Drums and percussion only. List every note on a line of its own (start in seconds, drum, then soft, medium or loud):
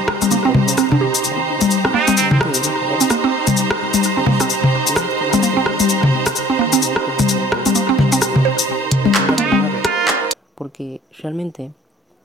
0.08 cross-stick medium
0.22 high tom medium
0.22 cabasa soft
0.31 cabasa soft
0.55 mid tom medium
0.55 high tom medium
0.68 cabasa soft
0.78 cross-stick soft
0.78 cabasa soft
0.92 mid tom medium
1.15 cabasa soft
1.24 cabasa soft
1.61 high tom medium
1.61 cabasa soft
1.71 cabasa soft
1.85 cross-stick soft
2.08 high tom medium
2.08 cabasa soft
2.17 cabasa soft
2.31 mid tom medium
2.41 cross-stick medium
2.54 cabasa soft
2.64 cabasa soft
3.01 cabasa soft
3.10 cross-stick soft
3.10 cabasa soft
3.47 mid tom medium
3.47 high tom medium
3.47 cabasa soft
3.57 cabasa soft
3.71 cross-stick medium
3.94 high tom medium
3.94 cabasa soft
4.03 cabasa soft
4.26 mid tom medium
4.26 high tom medium
4.40 cross-stick soft
4.40 cabasa soft
4.50 cabasa soft
4.64 mid tom medium
4.87 cabasa medium
4.96 cross-stick medium
4.96 cabasa soft
5.33 high tom medium
5.33 cabasa soft
5.43 cabasa soft
5.66 cross-stick soft
5.80 high tom medium
5.80 cabasa medium
5.89 cabasa soft
6.03 mid tom medium
6.26 cross-stick medium
6.26 cabasa medium
6.36 cabasa soft
6.73 cabasa medium
6.82 cabasa soft
6.96 cross-stick soft
7.19 mid tom medium
7.19 high tom medium
7.19 cabasa medium
7.29 cabasa soft
7.52 cross-stick medium
7.66 high tom medium
7.66 cabasa medium
7.75 cabasa soft
7.99 mid tom medium
7.99 high tom soft
8.12 cabasa medium
8.22 cross-stick soft
8.22 cabasa soft
8.36 mid tom medium
8.59 cabasa medium
8.91 closed hi-hat medium
8.91 mid tom medium
9.05 high tom medium
9.15 clap medium
9.29 cross-stick soft
9.38 closed hi-hat medium
9.52 high tom medium
9.85 cross-stick medium
9.85 closed hi-hat medium
10.08 clap loud